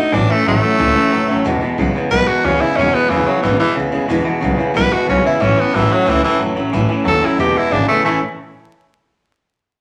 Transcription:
Already playing: D#4 F#4
0.00 A3 D4
0.12 A1 A2 E3 A3 C#4 D4 E4
0.29 A2 E3 A3 C#4 E4, muted upright bass stroke
0.46 A1 A2 E3 F#3 A3 C#4 E4
0.61 A2 F#3 A3 C#4 E4, muted upright bass stroke
0.77 C#2 A2 E3 A3 C#4 E4
0.93 A2 E3 A3 C#4 E4, muted upright bass stroke
1.10 F#1 A2 E3 F#3 A3 C#4 E4
1.28 A1 A2 F#3 A3 C#4 E4
1.45 E1 E2 B2 E3 G#3 B3 E4
1.61 E2 B2 E3 G#3 B3 E4, muted upright bass stroke
1.78 B1 E2 C#3 E3 G#3 B3 E4
1.94 E2 C#3 E3 G#3 B3 E4, muted upright bass stroke
2.10 B1 E2 B2 E3 G#3 B3 E4 B4
2.27 E2 B2 E3 G#3 B3 E4 F#4, muted upright bass stroke
2.44 D2 E2 C#3 E3 G#3 B3 C#4 E4
2.61 E2 C#3 G#3 B3 E4, muted upright bass stroke
2.65 E3
2.77 E1 E2 B2 E3 C#4
2.81 G#3 B3 E4
2.94 E2 B2 E3 G#3 B3 E4, muted upright bass stroke
3.09 E1 E2 C#3 E3 G#3
3.14 B3 E4
3.25 E2 C#3 F#3 E4, muted upright bass stroke
3.29 E3 G#3 B3
3.41 G#1 E2 B2 E3
3.46 G#3 B3 E4
3.58 E2 B2 E3 B3 E4, muted upright bass stroke
3.62 E3 G#3
3.75 D2 E2 C#3 E3 G#3 B3
3.80 E4
3.91 E1 E2 C#3 G#3 B3 E4
3.95 E3
4.08 E1 E2 B2 E3 G#3 B3 E4
4.24 E2 B2 G#3 B3 E4, muted upright bass stroke
4.29 E3
4.41 B1 E2 C#3 E3 G#3 B3 E4
4.57 E2 C#3 G#3 B3 E4, muted upright bass stroke
4.62 E3
4.74 B1 E2 B2 E3 G#3 B3 E4 B4
4.91 E2 B2 E3 G#3 B3 E4 F#4, muted upright bass stroke
5.06 B1 E2 C#3 E3 G#3 B3 C#4 E4
5.23 E2 C#3 E3 G#3 B3 E4
5.40 A1 A2 E3 A3 C#4 E4
5.56 A2 E3 A3 C#4 E4, muted upright bass stroke
5.60 B3
5.73 A1 A2 E3 F#3 A3 C#4 E4
5.90 A2 F#3 A3 C#4 E4, muted upright bass stroke
6.06 C#2 A2 E3 A3 C#4 E4
6.23 A2 E3 C#4 E4, muted upright bass stroke
6.27 A3
6.38 F#1 A2 E3 F#3 A3
6.42 C#4 E4
6.55 A1 A2 F#3 A3 C#4 E4
6.72 A1 A2 E3 A3 C#4 E4
6.89 A2 E3 A3 C#4 E4, muted upright bass stroke
7.04 D#2 A2 E3 F#3 A3 C#4 E4 A4
7.21 A2 F#3 A3 C#4 E4, muted upright bass stroke
7.25 E4
7.38 E1 E2 B2 E3 G#3 B3 E4 G4
7.55 E2 B2 E3 G#3 B3 E4, muted upright bass stroke
7.71 G#1 E2 C#3 E3 G#3 B3 D4
7.75 E4
7.88 E2 C#3 G#3 A3 B3 E4, muted upright bass stroke
7.92 E3
8.04 A1 A2 E3 A3 C#4 E4

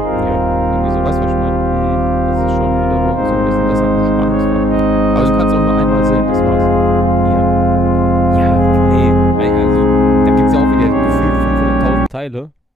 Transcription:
0.03 D#1 D#2 G3 C4 F4 A#4
0.80 G4
1.58 G4
2.35 A#4
3.14 G#1 G#2 G#3 C4 D#4 C5
4.30 C#5
4.69 D#5
5.84 C5
6.25 F1 F2 G#3 C4 F4 G#4
7.01 F4
7.77 F4
8.54 G#4
9.33 C2 C3 G#3 C4 D#4 G#4
10.50 C5
10.90 A#1 A#2 G3 C#4 G4 C#5

